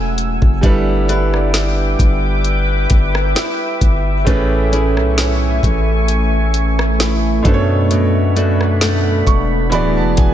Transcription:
Already playing: 808-style bass E1, grand piano F#3 C#4 E4 G#4 A4, nylon-string guitar F#3 A3 E4 G#4, ambient pad A3 F#5 G#5 E6
0.18 closed hi-hat
0.42 808-style bass F#1, kick
0.61 808-style bass G1, grand piano G3 D4 E4 A4, nylon-string guitar G3, ambient pad B4 E5 G5 D6, kick, closed hi-hat
0.66 grand piano B4
1.08 nylon-string guitar D4 E4 B4, closed hi-hat
1.34 cross-stick
1.53 nylon-string guitar D4, snare, closed hi-hat
1.99 808-style bass G1, kick, closed hi-hat
2.44 closed hi-hat
2.90 808-style bass G1, kick, closed hi-hat
3.15 cross-stick
3.35 nylon-string guitar E4, snare, closed hi-hat
3.81 808-style bass G1, kick, closed hi-hat
4.25 808-style bass A1, grand piano A2 A3 C#4 G#4, nylon-string guitar A3, ambient pad A3 G#5 C#6, kick, closed hi-hat
4.29 grand piano B4
4.72 nylon-string guitar C#4 E4 G#4, closed hi-hat
4.97 808-style bass B1, cross-stick
5.18 nylon-string guitar C#4, snare, closed hi-hat
5.63 808-style bass A1, kick, closed hi-hat
6.08 closed hi-hat
6.54 closed hi-hat
6.79 cross-stick
7.00 nylon-string guitar E4, snare, closed hi-hat
7.43 808-style bass F#2, grand piano B2 B3 D4 A4, nylon-string guitar B2, ambient pad D4 F#5 B5, kick, closed hi-hat
7.47 grand piano C5
7.54 grand piano C#5
7.91 nylon-string guitar B2, closed hi-hat
8.36 nylon-string guitar A3 D4 F#4, closed hi-hat
8.61 cross-stick
8.81 nylon-string guitar A3, snare, closed hi-hat
9.27 808-style bass E1, grand piano C#6, kick, closed hi-hat
9.70 808-style bass D1, grand piano E3 B3 F#4 G#4 B5, nylon-string guitar E3, ambient pad G#4 E5, closed hi-hat
9.74 grand piano D5
9.97 808-style bass E1, grand piano A5
10.17 808-style bass E1, grand piano G#5, kick, closed hi-hat

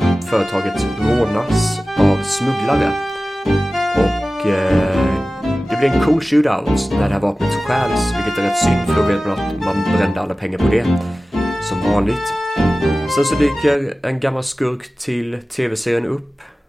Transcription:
0.00 double bass F2, nylon-string guitar F3 A3 C4 F4, string section A3 C4 F4, bandoneon G4 G5, violin section G5
0.26 bandoneon F4 F5, violin section F5
0.74 double bass C2, nylon-string guitar D3 A3 D4 F#4, string section A3 C4 F4, bandoneon G4 G5, violin section G5
0.99 double bass D2, string section A3 D4 F#4, bandoneon F#4 F#5, violin section F#5
1.24 bandoneon D4 D5, violin section D5
1.47 double bass A1, nylon-string guitar D3 A3 D4 F#4, string section A3 D4 F#4, bandoneon F#4 F#5, violin section F#5
1.73 bandoneon F#4 F#5, violin section F#5
1.85 bandoneon G4 G5, violin section G5
1.97 double bass G1, nylon-string guitar D3 G3 A#3 D4 G4, string section A#3 D4 G4
2.71 double bass D2, nylon-string guitar D3 G3 A#3 D4 G4, string section A#3 D4 G4
3.45 double bass G1, nylon-string guitar D3 G3 A#3 D4 G4, string section A#3 D4 G4, violin section G5
3.49 bandoneon G4 G5
3.72 bandoneon F4 F5, violin section F5
3.94 double bass A#1, nylon-string guitar D3 A3 D4 F4, string section A#3 D4 A4
4.20 bandoneon D4 D5, violin section D5
4.69 double bass F1, nylon-string guitar D3 A3 D4 F4, string section A#3 D4 A4
4.92 double bass C2, nylon-string guitar C3 E3 A#3 C4 E4, string section A#3 C4 E4, bandoneon C4 C5, violin section C5
5.42 double bass G1, nylon-string guitar C3 E3 A#3 C4 E4, string section A#3 C4 E4, bandoneon E4 E5, violin section E5
5.67 bandoneon F4 F5, violin section F5
5.92 double bass C2, nylon-string guitar C3 F3 C4 D4 A4, string section A3 D4 F4
6.65 double bass C2, nylon-string guitar C3 F3 C4 D4 A4, string section A3 D4 F4
6.90 double bass C#2, nylon-string guitar C#3 F3 G#3 C#4 F4 A#4, string section A#3 C#4 F4
7.40 double bass G#1, nylon-string guitar C#3 F3 G#3 C#4 F4 A#4, string section A#3 C#4 F4, bandoneon A#4 A#5, violin section A#5
7.64 double bass G#1, bandoneon G#4 G#5, violin section G#5
7.88 double bass A#1, nylon-string guitar F3 G#3 D4 F4, string section A#3 D4 G#4
8.13 bandoneon F4 F5, violin section F5
8.62 double bass F1, nylon-string guitar F3 G#3 D4 F4, string section A#3 D4 G#4
8.86 double bass D#2, nylon-string guitar D#3 G3 A#3 D#4 G4, string section A#3 D#4 G4, bandoneon D#4 D#5, violin section D#5
9.36 double bass A#1, nylon-string guitar D#3 G3 A#3 D#4 G4, string section A#3 D#4 G4, bandoneon G4 G5, violin section G5
9.61 double bass D#2, bandoneon A4 A5, violin section A5
9.85 double bass F2, nylon-string guitar C3 F3 A3 C4 F4, string section A3 C4 F4
10.59 double bass C2, nylon-string guitar C3 F3 A3 C4 F4, string section A3 C4 F4
10.83 double bass F2, nylon-string guitar C3 F3 A3 C4 F4, string section A3 C4 F4
11.32 double bass C2, nylon-string guitar C3 F3 A3 C4 F4, string section A3 C4 F4, bandoneon A4, violin section A5
11.36 bandoneon A5
11.59 double bass G#1
11.82 double bass A#1, nylon-string guitar F3 A#3 D4 F4, string section A#3 D4 F4, bandoneon A#4 A#5, violin section A#5
12.08 bandoneon A4 A5, violin section A5
12.56 double bass F1, nylon-string guitar F3 A#3 D4 F4, string section A#3 D4 F4
12.80 double bass D#2, nylon-string guitar D#3 G3 D4 G4, string section D4 D#4 G4, bandoneon G4 G5, violin section G5
13.06 bandoneon C5 C6, violin section C6
13.29 double bass A#1, nylon-string guitar D#3 G3 D4 G4, string section D4 D#4 G4
13.55 double bass D#2, bandoneon A#4 A#5, violin section A#5

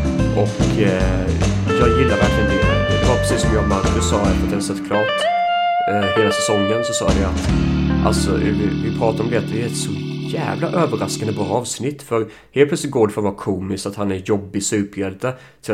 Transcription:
Already playing: electric slide guitar D5
0.05 clean electric guitar D3 F#3 C4 E4, snare, closed hi-hat
0.18 fingered electric bass A2, tonewheel organ F3 B3 C#4 D#4, electric slide guitar C5, kick, closed hi-hat
0.45 tonewheel organ F#3 C4 D4 E4, snare, closed hi-hat
0.59 fingered electric bass B2, clean electric guitar D3 F#3 C4 E4, kick, snare, closed hi-hat
0.87 snare, closed hi-hat
0.99 fingered electric bass A1, clean electric guitar A2 G3 B3 C#4, kick, closed hi-hat
1.26 fingered electric bass E2, snare, closed hi-hat
1.41 fingered electric bass G2, kick, snare, closed hi-hat
1.67 clean electric guitar A2 G3 B3 C#4, overdriven electric guitar A4, snare, closed hi-hat
1.81 fingered electric bass E2, tonewheel organ G3 A3 C#4 G4, kick, snare, closed hi-hat
2.08 overdriven electric guitar C5, snare, closed hi-hat
2.21 fingered electric bass C#2, clean electric guitar A2 G3 B3 C#4, kick, snare, closed hi-hat
2.48 overdriven electric guitar C5, snare, closed hi-hat
2.62 fingered electric bass G1, clean electric guitar G3 B3 F4 A4, overdriven electric guitar D5, kick, closed hi-hat
2.88 fingered electric bass G1, snare, closed hi-hat
3.03 fingered electric bass G1, kick, snare, closed hi-hat
3.29 clean electric guitar G3 B3 F4 A4, tonewheel organ A3 B3 F4 G4, electric slide guitar F4 D5, snare, closed hi-hat
3.43 fingered electric bass D2, electric slide guitar F4 D5, kick, snare, closed hi-hat
3.57 electric slide guitar F4 D5
3.70 electric slide guitar F4 A4, snare, closed hi-hat
3.83 fingered electric bass E2, clean electric guitar G3 B3 F4 A4, electric slide guitar F4 A4, kick, snare, closed hi-hat
3.98 electric slide guitar F4 A4
4.11 electric slide guitar D4, snare, closed hi-hat
4.24 fingered electric bass D2, clean electric guitar D3 F#3 C4 E4, kick, snare, closed hi-hat, crash
4.94 overdriven electric guitar C5
5.09 overdriven electric guitar D5
5.21 overdriven electric guitar F5
6.03 overdriven electric guitar D5
6.16 overdriven electric guitar A4
6.31 overdriven electric guitar D5
7.07 fingered electric bass D#2, clean electric guitar D#3 G3 C#4 F4, kick, snare, closed hi-hat
7.36 snare
7.44 clean electric guitar D3, tonewheel organ A3, floor tom
7.48 fingered electric bass D2, clean electric guitar F#3 C4 E4, tonewheel organ C4 D4 E4 F#4, kick, crash
7.90 electric slide guitar C4
8.04 electric slide guitar F4
8.17 electric slide guitar D4

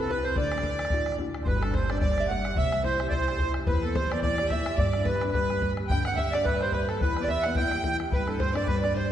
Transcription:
Already playing: upright bass C2, upright piano C3
0.00 accordion A4
0.08 upright piano C4 E4 G4, fiddle B4, accordion B4, five-string banjo B4, bodhran
0.24 accordion C5, five-string banjo C5, fiddle C5
0.35 upright bass D2, upright piano D3, fiddle D5, five-string banjo D5, accordion D5, bodhran
0.52 bodhran
0.58 bodhran
0.63 bodhran
0.79 bodhran
0.85 bodhran
0.90 upright piano D4 E4 F#4, bodhran
1.06 bodhran
1.12 bodhran
1.18 upright piano D4 E4 F#4, bodhran
1.34 bodhran
1.44 upright bass G1, upright piano G3, fiddle B4, accordion B4 C5, five-string banjo B4, bodhran
1.61 upright piano D4, five-string banjo A4, accordion A4, fiddle A4, bodhran
1.73 upright piano G4, accordion C5, five-string banjo C5, fiddle C5, bodhran
1.89 upright piano D4, accordion D5, five-string banjo D5, bodhran
2.00 upright piano G3, accordion D5, five-string banjo D5, fiddle D5, bodhran
2.18 upright piano G4, five-string banjo E5, bodhran
2.24 bodhran
2.28 upright piano G3, accordion F#5, fiddle F#5, five-string banjo F#5, bodhran
2.45 upright piano G4, bodhran
2.56 upright bass C2, upright piano C3, fiddle E5, five-string banjo E5, accordion E5, bodhran
2.72 upright piano G3, bodhran
2.84 upright piano E4, five-string banjo C5, fiddle C5, accordion C5, bodhran
3.00 upright piano G4, bodhran
3.09 accordion C5 D5, five-string banjo C5, fiddle C5, bodhran
3.14 upright piano E4
3.28 upright piano G4, bodhran
3.34 bodhran
3.38 upright piano E4, five-string banjo C5, bodhran
3.54 upright piano G4, bodhran
3.66 upright bass E2, upright piano E3, fiddle B4, five-string banjo B4, accordion B4, bodhran
3.82 upright piano B3, fiddle A4, accordion A4
3.94 upright piano G4, fiddle C5, accordion C5, five-string banjo C5, bodhran
4.10 upright piano B3, fiddle D5, accordion D5, five-string banjo D5, bodhran
4.21 upright piano E3, fiddle D5, accordion D5, five-string banjo D5, bodhran
4.38 upright piano G4, five-string banjo D5, bodhran
4.44 fiddle E5, bodhran
4.49 upright piano E3, accordion E5, five-string banjo E5, bodhran
4.66 upright piano G4, bodhran
4.76 upright bass G2, upright piano G3, fiddle D5, accordion D5, five-string banjo D5, bodhran
4.93 upright piano D4, bodhran
5.03 fiddle B4, accordion B4, bodhran
5.08 upright piano G4, five-string banjo B4
5.21 upright piano D4, bodhran
5.31 accordion B4, fiddle B4, five-string banjo B4, bodhran
5.35 upright piano G3
5.50 upright piano G4, bodhran
5.56 bodhran
5.62 upright piano G3, bodhran
5.77 upright piano G4, bodhran
5.88 upright bass G2, accordion G5, fiddle G5, five-string banjo G5, bodhran
5.92 upright piano D3
6.04 upright piano D4, fiddle F#5, accordion F#5, five-string banjo F#5, bodhran
6.14 upright piano G4, accordion E5, fiddle E5 F#5, bodhran
6.19 five-string banjo E5
6.31 upright piano D4, accordion D5, fiddle D5, five-string banjo D5, bodhran
6.45 upright piano G3, accordion B4, five-string banjo B4, fiddle B4, bodhran
6.61 upright piano G4, accordion C5, five-string banjo C5, bodhran
6.66 bodhran
6.72 upright piano G3, fiddle B4, accordion B4, five-string banjo B4, bodhran
6.88 accordion A4, fiddle A4, five-string banjo A4, bodhran
6.99 upright bass E2, upright piano E3, fiddle B4, accordion B4, bodhran
7.03 five-string banjo B4
7.17 upright piano B3, bodhran
7.21 fiddle C5 D5, accordion D5, five-string banjo D5
7.27 upright piano G4, fiddle E5, accordion E5, five-string banjo E5, bodhran
7.42 accordion F#5, fiddle F#5, five-string banjo F#5, bodhran
7.46 upright piano B3
7.55 upright piano E3, fiddle G5, accordion G5, five-string banjo G5, bodhran
7.71 upright piano G4, bodhran
7.78 bodhran
7.84 upright piano E3, bodhran
8.00 upright piano G4, bodhran
8.11 upright bass G2, upright piano G3, fiddle B4, accordion B4, five-string banjo B4, bodhran
8.27 upright piano D4, accordion A4, bodhran
8.39 upright piano G3, fiddle C5, accordion C5, five-string banjo C5, bodhran
8.53 upright piano D4, fiddle D5, accordion D5, five-string banjo D5, bodhran
8.64 upright piano G3, fiddle B4, accordion B4, five-string banjo B4, bodhran
8.80 upright piano D4, fiddle D5, accordion D5, bodhran
8.85 five-string banjo D5
8.90 bodhran
8.94 upright piano G3, fiddle C5, five-string banjo C5, accordion C5, bodhran

